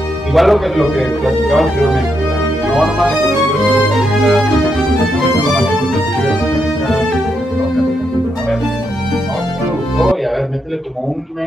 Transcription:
Already playing: D#2 D#3 D#4 G4 D#5
0.21 D#2 D#3 D#4 G4
0.46 D#4 G4
0.70 D#2 G3 D#4 G4 D#5
0.82 A#3 A#4
0.94 G3 G4
1.08 A#3 A#4
1.20 D2 G#3 G#4 A#4 A#5
1.32 A#3 A#4
1.44 G#3 G#4
1.56 A#3 A#4
1.68 D#2 G3 G4 G5
1.80 A#3 A#4
1.92 G3 G4
2.03 A#3 F4 A#4 F5
2.15 G3 D#4 G4 D#5
2.27 A#3 A#4
2.38 G3 G4
2.51 A#3 A#4
2.62 G#1 G#3 D#4 G#4 G#5
2.74 C4 G#4
2.86 G#3 D#4
2.98 C4 G#4
3.09 G1 A#3 D#4 D#5 D#6
3.21 C#4 G4
3.34 A#3 D#4 C#5 C#6
3.45 C#4 G4
3.57 G#1 G#3 D#4 C5 C6
3.69 C4 G#4
3.82 G#3 D#4
3.93 C4 G#4 A#4 A#5
4.04 G#3 D#4 G#4 G#5
4.17 C4 G#4
4.28 G#3 D#4
4.40 C4 G#4
4.51 D#2 C4 D#4 G4 D#5
4.63 D#2 A#3 F4
4.74 D#2 C4 G4 G5
4.86 D#2 C4 G4
4.97 F2 A#3 D#4 A4 A5
5.11 F2 C4 F4
5.21 F2 C4 F4 C5 C6
5.34 F2 A#3 D#4
5.44 F#2 C4 A4 D5 D6
5.57 F#2 A#3 G4
5.67 F#2 C4 A4 A5
5.81 F#2 C4 A4
5.92 G2 A3 D#4 A#4 A#5
6.04 G2 A#3 F4
6.15 G2 A#3 F4 G4 G5
6.28 G2 A3 D#4
6.38 D#2 A#3 D#4 D#5
6.52 D#2 A3 D4
6.64 D#2 A#3 D#4
6.75 D#2 A#3 D#4
6.87 E2 A3 A#3 A4 A5
6.99 E2 A#3 C4
7.11 E2 A#3 C4 G4 G5
7.24 E2 A3 A#3
7.36 F2 A#3 C4 C5
7.50 F2 A3 A#3
7.62 F2 A#3 C4
7.74 F2 A#3 C4
7.87 F2 G3 A#3
7.99 F2 A3 C4
8.12 F2 A3 C4
8.24 F2 G3 A#3
8.36 A#1 A#3 D5 A#5
8.61 A3 A#3 D4 A5
8.86 F1 G3 A#4 G5
9.10 A#3 D4
9.35 F1 F3 A4 F5
9.58 D3 A3 F4 D5
9.83 C2 C3 C5
10.08 A3 F4

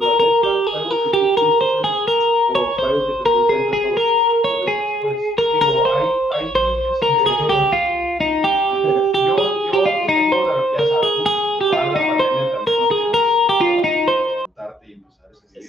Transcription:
Already playing: A#4
0.20 A#4
0.43 G4
0.67 G#4
0.91 A#4
1.13 G4
1.37 A#4
1.61 C5
1.84 G#4
2.08 A#4
2.55 C#5
2.78 C5
3.26 A#4
3.49 G#4
3.73 G#4
3.97 A#4
4.44 C#5
4.67 G#4
5.38 A#4
5.61 A#4
5.85 C5
6.32 C#5
6.55 C5
7.02 A#4
7.26 G#4
7.49 G4
7.73 F4
8.20 D#4
8.44 G4
9.14 G4
9.38 G#4
9.73 G4
9.86 F4
10.09 D#4
10.32 C5
10.79 A#4
11.03 G#4
11.26 G#4
11.61 G4
11.73 F4
11.96 D#4
12.20 C5
12.67 A#4
12.91 G#4
13.14 A#4
13.49 G4
13.61 F4
13.84 D#4
14.08 C5

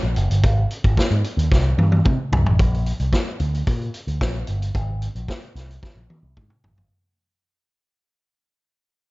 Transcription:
0.03 A#1
0.16 F#1, closed hi-hat
0.30 G1, closed hi-hat
0.44 G#1, kick, closed hi-hat
0.71 closed hi-hat
0.84 G#1, kick, closed hi-hat
0.97 muted picked electric bass stroke, kick, snare
1.11 G#2, closed hi-hat
1.24 closed hi-hat
1.37 D#2, closed hi-hat
1.52 C2, kick, snare
1.78 G2, high tom
1.92 high tom
2.05 C3, kick, mid tom
2.32 C2, floor tom
2.46 A1, floor tom
2.59 A#1, kick, closed hi-hat
2.74 closed hi-hat
2.86 closed hi-hat
3.00 C2, closed hi-hat
3.13 kick, snare
3.40 D2, closed hi-hat
3.55 closed hi-hat
3.67 A#2, kick, closed hi-hat
3.81 closed hi-hat
3.94 closed hi-hat
4.07 D2, closed hi-hat
4.21 A#1, kick, snare
4.47 G1, closed hi-hat
4.62 closed hi-hat
4.75 G#1, kick, closed hi-hat
5.02 closed hi-hat
5.15 A#1, closed hi-hat
5.28 kick, snare
5.43 closed hi-hat
5.55 C2, snare, closed hi-hat
5.71 closed hi-hat
5.83 kick, snare
5.96 A#1
6.10 high tom
6.23 C2
6.37 G#2, kick, mid tom
6.50 mid tom
6.64 G#1, floor tom
6.76 G1, floor tom

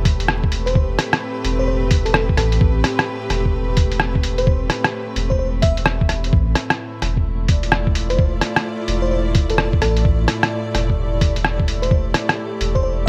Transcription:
Already playing: E1 A2 A3 C4 E4 G4 B4
0.05 kick, closed hi-hat
0.20 closed hi-hat
0.28 cross-stick
0.44 kick
0.52 closed hi-hat
0.66 C5, closed hi-hat
0.75 kick
0.99 cross-stick, closed hi-hat
1.13 cross-stick, closed hi-hat
1.45 E1, closed hi-hat
1.59 C5
1.68 C5
1.91 kick, closed hi-hat
2.05 A4, closed hi-hat
2.13 A4, cross-stick
2.29 kick
2.37 A1 A4, cross-stick, closed hi-hat
2.52 closed hi-hat
2.61 A1, kick
2.84 cross-stick, closed hi-hat
2.99 cross-stick, closed hi-hat
3.30 E1, cross-stick, closed hi-hat
3.46 kick
3.77 kick, closed hi-hat
3.92 closed hi-hat
4.00 cross-stick
4.15 kick
4.23 closed hi-hat
4.38 C5, closed hi-hat
4.47 kick
4.70 cross-stick, closed hi-hat
4.84 cross-stick, closed hi-hat
5.16 E1, closed hi-hat
5.30 C5, kick
5.39 C5
5.62 E1 E5, kick, closed hi-hat
5.77 closed hi-hat
5.86 cross-stick
6.01 kick
6.09 E1, cross-stick, closed hi-hat
6.24 closed hi-hat
6.33 A1 A2, kick
6.46 A3
6.55 cross-stick, closed hi-hat
6.67 E4, cross-stick, closed hi-hat
7.02 E1, cross-stick, closed hi-hat
7.17 kick
7.49 D5, kick, closed hi-hat
7.55 F4
7.63 closed hi-hat
7.72 cross-stick
7.87 kick
7.95 closed hi-hat
8.10 C5, closed hi-hat
8.19 kick
8.41 cross-stick, closed hi-hat
8.56 cross-stick, closed hi-hat
8.88 E1, closed hi-hat
9.02 C5
9.11 C5
9.35 kick, closed hi-hat
9.50 A4, closed hi-hat
9.58 A4, cross-stick
9.73 kick
9.81 A1 A4, cross-stick, closed hi-hat
9.97 closed hi-hat
10.05 A1, kick
10.28 cross-stick, closed hi-hat
10.43 cross-stick, closed hi-hat
10.75 E1, cross-stick, closed hi-hat
10.90 kick
10.96 G4
11.21 kick, closed hi-hat
11.36 closed hi-hat
11.44 cross-stick
11.60 kick
11.68 closed hi-hat
11.82 C5, closed hi-hat
11.91 kick
12.14 cross-stick, closed hi-hat
12.29 cross-stick, closed hi-hat
12.61 E1, closed hi-hat
12.75 C5, kick
12.83 C5

